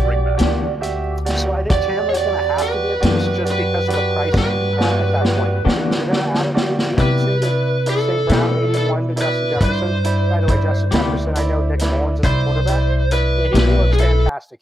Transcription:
Already playing: upright bass B1, grand piano F#4 G4 D5, lead electric guitar D5
0.37 upright bass D2, clean electric guitar E3 B3 D4 G4, grand piano F#4 G4 D5, closed hi-hat
0.41 snare
0.81 grand piano F#4 G4 E5, closed hi-hat
1.25 grand piano F#4 G4 D5, snare, closed hi-hat
1.69 upright bass E2, grand piano F#4 G4 D5, lead electric guitar D5, kick, closed hi-hat
2.09 grand piano F#4 G4, lead electric guitar C#5
2.14 grand piano D5, lead electric guitar D5, closed hi-hat
2.56 grand piano F#4 G4 D5, closed hi-hat
2.62 lead electric guitar B4
3.00 upright bass F#2, clean electric guitar E3 B3 D4 G4, grand piano F#4 G4 D5, closed hi-hat
3.05 snare
3.44 grand piano F#4 G4 D5, closed hi-hat
3.51 lead electric guitar B4
3.87 grand piano F#4 G4 D5, closed hi-hat
3.94 lead electric guitar B4
4.32 upright bass G2, grand piano F#4 G4 D5, kick
4.36 lead electric guitar B4, snare
4.78 grand piano F#4 G4 D5, snare
5.21 grand piano F#4 G4 D5, snare
5.65 upright bass D3, clean electric guitar E3 B3 D4 G4, grand piano F#4 G4 D5, snare
5.91 snare
6.10 grand piano F#4 G4 D5, snare
6.35 snare
6.54 grand piano F#4 G4 D5, snare
6.79 snare
6.97 clean electric guitar C3 B3 E4 G4, upright bass C3, grand piano E4 B4 D5, kick, closed hi-hat
7.01 lead electric guitar B4
7.42 grand piano E4 B4 D5, closed hi-hat
7.86 grand piano E4 B4 D5, lead electric guitar A4, closed hi-hat
8.28 upright bass B2, clean electric guitar C3 B3 E4 G4, grand piano E4 B4 D5, snare, closed hi-hat
8.73 grand piano E4 B4 D5, closed hi-hat
8.77 lead electric guitar A4
9.16 grand piano E4 B4 D5, closed hi-hat
9.22 lead electric guitar B4
9.61 upright bass G2, grand piano E4 D5 B5, lead electric guitar C5, kick, closed hi-hat
10.04 grand piano E4 D5 B5, closed hi-hat
10.48 grand piano E4 D5 B5, kick, closed hi-hat
10.91 upright bass D2, clean electric guitar C3 B3 E4 G4, grand piano E4 D5 B5, snare, closed hi-hat
11.35 grand piano E4 D5 B5, closed hi-hat
11.79 grand piano E4 B4 D5, snare, closed hi-hat
12.23 upright bass C2, grand piano E4 D5 B5, lead electric guitar C5, kick, closed hi-hat
12.67 grand piano E4 D5 B5, closed hi-hat
13.11 grand piano E4 B4 D5, lead electric guitar B4, closed hi-hat
13.53 upright bass B1, clean electric guitar C3 B3 E4 G4, grand piano E4 B4 D5, lead electric guitar B4, closed hi-hat
13.57 snare
13.93 lead electric guitar G#4
13.98 grand piano E4 B4 E5, lead electric guitar A4, closed hi-hat

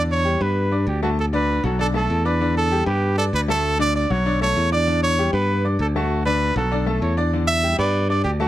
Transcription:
Already playing: picked electric bass E2, upright piano D3 D4 D5
0.11 trumpet C#5
0.25 upright piano G3 G4 G5
0.41 picked electric bass G2, upright piano B3 B4 B5, trumpet B4
0.71 upright piano D4 D5 D6
0.87 picked electric bass D2, trumpet G4
1.03 upright piano A3 A4 A5, trumpet F#4
1.19 trumpet A4
1.33 upright piano D3 D4 D5, trumpet B4
1.64 picked electric bass B1, upright piano F#3 F#4 F#5, trumpet A4
1.79 upright piano D3 D4 D5, trumpet A4
1.94 upright piano A3 A4 A5, trumpet A4
2.10 picked electric bass E2
2.25 upright piano D4 D5 D6, trumpet B4
2.40 upright piano D3 D4 D5
2.57 trumpet A4
2.71 upright piano G3 G4 G5
2.86 picked electric bass G2, upright piano B3 B4 B5, trumpet G4
3.18 upright piano D4 D5 D6, trumpet A4
3.33 picked electric bass D2, trumpet B4
3.48 upright piano A3 A4 A5, trumpet A4
3.79 upright piano D3 D4 D5, trumpet D5
3.95 trumpet D5
4.10 picked electric bass B1, upright piano F#3 F#4 F#5, trumpet C#5
4.26 upright piano D3 D4 D5
4.41 upright piano A3 A4 A5, trumpet C#5
4.57 picked electric bass E2
4.72 upright piano D4 D5 D6, trumpet D5
4.87 upright piano D3 D4 D5
5.03 trumpet C#5
5.19 upright piano G3 G4 G5
5.33 picked electric bass G2, upright piano B3 B4 B5, trumpet B4
5.65 upright piano D4 D5 D6
5.79 picked electric bass D2, trumpet A4
5.96 upright piano A3 A4 A5, trumpet F#4
6.25 upright piano D3 D4 D5, trumpet B4
6.56 picked electric bass B1, upright piano F#3 F#4 F#5, trumpet A4
6.71 upright piano D3 D4 D5
6.86 upright piano A3 A4 A5, trumpet A4
7.02 picked electric bass E2, trumpet C#5
7.17 upright piano D4 D5 D6
7.33 upright piano D3 D4 D5
7.47 trumpet E5
7.63 upright piano G3 G4 G5
7.79 picked electric bass G2, upright piano B3 B4 B5, trumpet D5
8.09 upright piano D4 D5 D6, trumpet D5
8.24 picked electric bass D2, trumpet G4
8.40 upright piano A3 A4 A5, trumpet F#4

